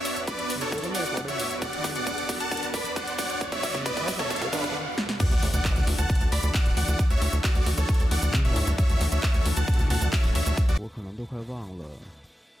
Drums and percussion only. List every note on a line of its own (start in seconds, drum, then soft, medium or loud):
0.05 open hi-hat loud
0.05 shaker medium
0.16 closed hi-hat medium
0.16 shaker soft
0.28 kick loud
0.28 closed hi-hat medium
0.28 shaker soft
0.39 closed hi-hat medium
0.50 open hi-hat loud
0.50 shaker medium
0.61 closed hi-hat medium
0.61 shaker soft
0.72 kick loud
0.72 closed hi-hat soft
0.72 shaker soft
0.78 closed hi-hat medium
0.84 closed hi-hat soft
0.84 shaker soft
0.95 open hi-hat loud
0.95 shaker medium
1.06 closed hi-hat medium
1.06 shaker soft
1.17 kick loud
1.17 closed hi-hat medium
1.17 shaker soft
1.28 closed hi-hat medium
1.28 shaker soft
1.40 open hi-hat loud
1.40 shaker medium
1.51 closed hi-hat medium
1.51 shaker soft
1.62 kick loud
1.62 closed hi-hat medium
1.62 shaker soft
1.73 closed hi-hat medium
1.84 kick loud
1.84 open hi-hat loud
1.84 shaker medium
1.96 closed hi-hat medium
1.96 shaker soft
2.07 kick loud
2.07 closed hi-hat medium
2.07 shaker soft
2.18 closed hi-hat medium
2.29 kick loud
2.29 open hi-hat loud
2.29 shaker medium
2.40 closed hi-hat medium
2.40 shaker soft
2.51 kick loud
2.51 closed hi-hat medium
2.51 shaker soft
2.57 closed hi-hat medium
2.63 closed hi-hat medium
2.63 shaker soft
2.74 kick loud
2.74 open hi-hat loud
2.74 shaker medium
2.85 closed hi-hat medium
2.85 shaker soft
2.96 kick loud
2.96 closed hi-hat medium
2.96 shaker soft
3.08 closed hi-hat medium
3.08 shaker soft
3.19 kick loud
3.19 open hi-hat loud
3.19 shaker medium
3.30 closed hi-hat medium
3.30 shaker soft
3.41 kick loud
3.41 closed hi-hat medium
3.41 shaker soft
3.52 kick medium
3.52 closed hi-hat medium
3.52 shaker soft
3.63 kick loud
3.63 open hi-hat loud
3.63 shaker medium
3.75 kick medium
3.75 closed hi-hat medium
3.75 shaker soft
3.86 kick loud
3.86 closed hi-hat medium
3.86 shaker soft
3.97 kick medium
3.97 closed hi-hat medium
3.97 shaker soft
4.08 kick loud
4.08 open hi-hat loud
4.08 shaker medium
4.19 kick medium
4.19 closed hi-hat medium
4.19 shaker soft
4.30 kick loud
4.30 closed hi-hat medium
4.30 shaker soft
4.36 closed hi-hat medium
4.42 kick loud
4.42 closed hi-hat medium
4.42 shaker soft
4.53 kick loud
4.53 open hi-hat loud
4.53 shaker medium
4.64 kick medium
4.64 closed hi-hat medium
4.64 shaker soft
4.98 snare medium
5.09 snare medium
5.20 kick loud
5.20 closed hi-hat medium
5.20 crash loud
5.20 shaker medium
5.31 closed hi-hat medium
5.31 shaker soft
5.43 open hi-hat loud
5.54 closed hi-hat medium
5.54 shaker medium
5.65 kick loud
5.65 clap loud
5.65 closed hi-hat medium
5.65 shaker soft
5.76 closed hi-hat medium
5.76 shaker soft
5.87 open hi-hat loud
5.99 closed hi-hat medium
5.99 shaker medium
6.10 kick loud
6.10 closed hi-hat medium
6.10 shaker medium
6.15 closed hi-hat medium
6.21 closed hi-hat medium
6.21 shaker soft
6.32 open hi-hat loud
6.43 closed hi-hat medium
6.43 shaker medium
6.54 kick loud
6.54 clap loud
6.54 closed hi-hat medium
6.54 shaker soft
6.66 closed hi-hat medium
6.66 shaker soft
6.77 open hi-hat loud
6.88 closed hi-hat medium
6.88 shaker medium
6.99 kick loud
6.99 closed hi-hat medium
6.99 shaker medium
7.10 closed hi-hat medium
7.10 shaker soft
7.22 open hi-hat loud
7.33 closed hi-hat medium
7.33 shaker medium
7.44 kick loud
7.44 clap loud
7.44 closed hi-hat medium
7.44 shaker medium
7.55 closed hi-hat medium
7.55 shaker soft
7.66 open hi-hat loud
7.78 closed hi-hat medium
7.78 shaker medium
7.89 kick loud
7.89 closed hi-hat soft
7.89 shaker medium
7.94 closed hi-hat medium
8.00 closed hi-hat medium
8.00 shaker soft
8.11 open hi-hat loud
8.22 closed hi-hat medium
8.22 shaker medium
8.33 kick loud
8.33 clap loud
8.33 closed hi-hat medium
8.33 shaker soft
8.45 closed hi-hat medium
8.45 shaker soft
8.56 open hi-hat loud
8.67 closed hi-hat medium
8.67 shaker medium
8.78 kick loud
8.78 closed hi-hat medium
8.78 shaker medium
8.90 closed hi-hat medium
8.90 shaker soft
9.01 open hi-hat loud
9.12 closed hi-hat medium
9.12 shaker medium
9.23 kick loud
9.23 clap loud
9.23 closed hi-hat medium
9.23 shaker medium
9.34 closed hi-hat medium
9.34 shaker soft
9.46 open hi-hat loud
9.57 closed hi-hat medium
9.57 shaker medium
9.68 kick loud
9.68 closed hi-hat soft
9.68 shaker medium
9.74 closed hi-hat medium
9.79 closed hi-hat soft
9.79 shaker soft
9.90 open hi-hat loud
10.02 closed hi-hat medium
10.02 shaker medium
10.13 kick loud
10.13 clap loud
10.13 closed hi-hat medium
10.13 shaker medium
10.24 closed hi-hat medium
10.24 shaker soft
10.35 open hi-hat loud
10.46 closed hi-hat medium
10.46 shaker medium
10.57 kick loud
10.57 closed hi-hat medium
10.57 shaker medium
10.69 closed hi-hat medium
10.69 shaker soft